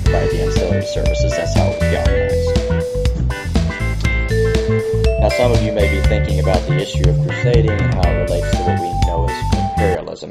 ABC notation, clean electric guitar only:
X:1
M:4/4
L:1/16
Q:"Swing 16ths" 1/4=120
K:G
V:1 name="Clean electric guitar"
[B,FA]2 z [B,FA] z [B,FA] z4 [B,FA] z3 [B,FA] [B,FA] | [DGd]2 z [DGB] z [DGB]2 z3 [DGB] z2 [DGB] [EGc] z | [EGc]2 z [EGc] z [EGc] z4 [EGc] z3 [DFc] [DFc] | [DFd]2 z [DFc] z [DFc] z4 [DFc]2 z [DFc] [DFc] z |
[B,FA]2 z [B,FA] z [B,FA] z4 [B,FA] z3 [B,FA] [B,FA] |]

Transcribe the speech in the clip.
provided the ancillary services, that's how it was galvanized. Now, some of you may be thinking about the issue of crusading and how it relates to what we know as imperialism,